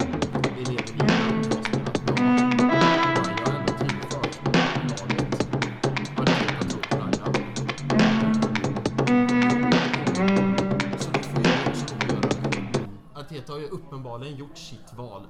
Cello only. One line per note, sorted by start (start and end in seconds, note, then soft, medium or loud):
1.00 1.30 A3 medium
2.17 2.51 B3 medium
2.60 2.70 B3 medium
2.73 3.03 E4 medium
7.91 8.21 A3 medium
9.07 9.28 B3 medium
9.29 9.63 B3 medium
10.15 10.58 G3 loud